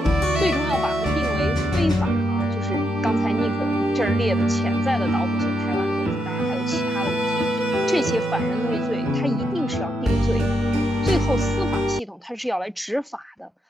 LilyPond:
<<
  \new Staff \with { instrumentName = "Tonewheel organ" } { \time 6/8 \key g \lydian \tempo 4. = 60 << { <d'' e'''>2. | <bes' d'''>2.~ | <bes' d'''>2. | <b' e'''>2.~ |
<b' e'''>2. | <bes' d'''>2. | } \\ { fis''2. | g''2. | a''2.~ | a''2. |
g''2.~ | g''2. | } >> }
  \new Staff \with { instrumentName = "Fiddle" } { \time 6/8 \key g \lydian d''8 e''16 d''16 e''8 d''4 r8 | g'2.~ | g'2. | b'2.~ |
b'2~ b'8 r8 | bes'2. | }
  \new Staff \with { instrumentName = "Steel-string acoustic guitar" } { \time 6/8 \key g \lydian << { e'16 fis'16 e'8 fis'2 | r8 bes8 d'8 e'8 d'8 g'8 | r8 bes8 d'8 e'8 d'8 g'8 | r8 b8 e'8 a'8 e'8 g'8 |
r8 b8 e'2 | r8 bes8 d'8 e'8 d'8 g'8 | } \\ { d,4 r8 d,8 e,8 fis,8 | g,2. | g,2. | a,2. |
a,4. cis8 b,8 a,8 | g,2. | } >> }
  \new Staff \with { instrumentName = "Clean electric guitar" } { \time 6/8 \key g \lydian e8 a8 fis'8 a8 d'8 fis'8 | bes8 d'8 g'8 bes8 d'8 g'8 | bes8 d'8 g'8 bes8 d'8 g'8 | e8 b8 e'8 e8 b8 e'8 |
e8 a16 b16 e'8 e8 a16 b16 e'8 | bes8 d'8 g'8 bes8 d'8 g'8 | }
  \new Staff \with { instrumentName = "Fingered electric bass" } { \clef bass \time 6/8 \key g \lydian d,4. d,4 a,,8 | r2. | r2. | r2. |
r2. | g,,4. g,,4. | }
  \new DrumStaff \with { instrumentName = "Drums" } \drummode { \time 6/8 <bd cymr>8 cymr8 cymr8 sn16 sn8 sn16 sn16 sn16 | r4. r4. | r4. r4. | r4. r4. |
r4. r4. | <bd cymr>8 cymr8 cymr8 <cymr sn>8 cymr8 cymr8 | }
>>